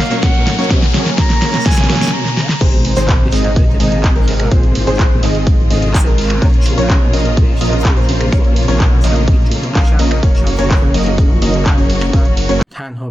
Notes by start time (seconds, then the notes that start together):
Already playing: F#3 A#3 D#4 A#4 F5, riser
0.11 F#3 A#3 C#4 A#4 C#5, closed hi-hat
0.23 A#3 C#4 A#4 F#5, kick, snare, closed hi-hat
0.35 closed hi-hat
0.47 snare, open hi-hat
0.59 F#3 A#3 C#4 A#4 C#5, closed hi-hat
0.70 C#4 G#4, kick, snare, closed hi-hat
0.82 snare, closed hi-hat
0.94 F#3 A#3 C#4 A#4 C#5, snare, open hi-hat
1.06 snare, closed hi-hat
1.18 F#3 A#3 C#4 A#4 C#5 A#5, kick, snare, closed hi-hat
1.30 snare, closed hi-hat
1.42 F#3 A#3 C#4 A#4 C#5, snare, open hi-hat
1.54 snare, closed hi-hat
1.66 F#3 A#3 C#4 A#4 C#5 G#5, kick, snare, closed hi-hat
1.72 snare
1.78 snare, closed hi-hat
1.84 snare
1.90 F#3 A#3 C#4 A#4 C#5, snare, open hi-hat
1.95 snare
2.01 snare, closed hi-hat
2.07 snare
2.13 A#5
2.25 snare
2.37 snare
2.49 snare
2.61 G#1 C3 D#3 G#3 C4 D#4 G#4 C5, kick, closed hi-hat, crash
2.73 closed hi-hat
2.85 open hi-hat, ride
2.97 G#1 D#3 G#3 C4 G#4 C5, closed hi-hat
3.09 kick, clap, closed hi-hat
3.32 G#1 D#3 G#3 C4 G#4 D#5, open hi-hat, ride
3.44 closed hi-hat
3.56 kick, closed hi-hat
3.80 G#1 D#3 G#3 C4 G#4 D#5, open hi-hat, ride
3.92 closed hi-hat
4.04 kick, clap, closed hi-hat
4.16 G#1 D#3 G#3 C4 G#4 A#4
4.28 open hi-hat, ride
4.40 finger snap, closed hi-hat
4.51 G#1 D#3 G#3 C4 F4 G#4 C5, kick, closed hi-hat
4.63 closed hi-hat
4.75 open hi-hat, ride
4.87 G#1 D#3 G#3 C4 G#4 C5, closed hi-hat
4.99 kick, clap, closed hi-hat
5.23 G#1 D#3 G#3 C4 G#4 D#5, clap, open hi-hat, ride
5.35 closed hi-hat
5.47 kick, closed hi-hat
5.70 G#1 D#3 G#3 C4 G#4 D#5, open hi-hat, ride
5.82 closed hi-hat
5.94 kick, clap, closed hi-hat
6.06 G#1 D#3 G#3 C4 G#4 A#4
6.18 open hi-hat, ride
6.30 finger snap, closed hi-hat
6.42 A#1 C#3 F3 A#3 C#4 A#4 C#5, kick, closed hi-hat
6.54 closed hi-hat
6.66 open hi-hat, ride
6.78 A#1 F3 A#3 C#4 A#4 C#5, closed hi-hat
6.90 kick, clap, closed hi-hat
7.13 A#1 F3 A#3 C#4 A#4 D#5, open hi-hat, ride
7.25 closed hi-hat
7.37 kick, closed hi-hat
7.61 A#1 F3 A#3 C#4 A#4 D#5, open hi-hat, ride
7.73 closed hi-hat
7.85 kick, clap, closed hi-hat
7.97 A#1 F3 A#3 C#4 A#4 C5
8.09 open hi-hat, ride
8.21 finger snap, closed hi-hat
8.32 A#1 F3 A#3 C#4 A#4 C#5, finger snap, kick, closed hi-hat
8.44 closed hi-hat
8.56 open hi-hat, ride
8.68 A#1 F3 A#3 C#4 A#4 C#5, closed hi-hat
8.80 kick, clap, closed hi-hat
9.04 A#1 F3 A#3 C#4 A#4 D#5, clap, open hi-hat, ride
9.16 closed hi-hat
9.28 kick, closed hi-hat
9.51 open hi-hat, ride
9.63 closed hi-hat
9.75 A#1 F3 A#3 C#4 A#4 F5, kick, clap, closed hi-hat
9.87 closed hi-hat
9.99 A#1 F3 A#3 C#4 A#4 D#5, open hi-hat, ride
10.11 finger snap, closed hi-hat
10.23 F#1 F#3 A#3 C#4 F#4 A#4 C#5, kick, closed hi-hat
10.35 closed hi-hat
10.47 open hi-hat, ride
10.59 F#1 F#3 A#3 C#4 A#4 C#5, closed hi-hat
10.71 kick, clap, closed hi-hat
10.94 F#1 F#3 A#3 C#4 A#4 D#5, open hi-hat, ride
11.06 closed hi-hat
11.18 kick, closed hi-hat
11.42 F#1 F#3 A#3 C#4 A#4 D#5, open hi-hat, ride
11.54 closed hi-hat
11.66 kick, clap, closed hi-hat
11.78 F#1 F#3 A#3 C#4 A#4 C#5
11.90 open hi-hat, ride
12.01 finger snap, closed hi-hat
12.13 F#1 F#3 A#3 C#4 A#4 C#5, kick, closed hi-hat
12.25 closed hi-hat
12.37 open hi-hat, ride
12.49 F#1 F#3 A#3 C#4 A#4 C#5, closed hi-hat